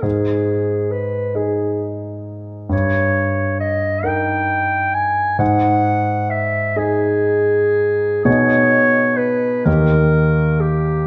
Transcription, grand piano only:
\new Staff \with { instrumentName = "Grand piano" } { \time 6/8 \key gis \minor \tempo 4. = 44 gis,4. <dis' gis'>4. | g,4. <dis' ais'>4. | gis,4. <dis' gis'>4. | <b, dis' gis'>4. <dis, dis' g'>4. | }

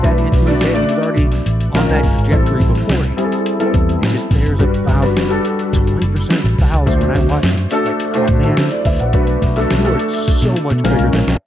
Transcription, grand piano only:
\new Staff \with { instrumentName = "Grand piano" } { \time 4/4 \key b \phrygian \tempo 4 = 106 << { <e'' a''>16 r2. r8. | r1 | r1 | r2 r8. <e' a'>16 <fis' c''>16 <a' d''>16 <b' e''>16 <c'' fis''>16~ |
<c'' fis''>16 r2. r8. | } \\ { <a d' fis' b'>8. <a d' fis' d''>8 <a d' fis' d''>4.~ <a d' fis' d''>16 <aes des' f' bes'>4 | <g c' e' a'>4. <g c' e' gis' a'>8. <g b c' e' a'>4.~ <g b c' e' a'>16 | <g d' fis' b'>8. <g d' fis' b'>8 <g d' fis' a'>2 r8. | <a d' fis' c''>4. <a d' fis' a'>8. <a d' fis' c''>4.~ <a d' fis' c''>16 |
<a d' fis' b'>8. <a d' fis' a'>8 <a d' fis' a'>4.~ <a d' fis' a'>16 <aes c' des' f' bes'>4 | } >> }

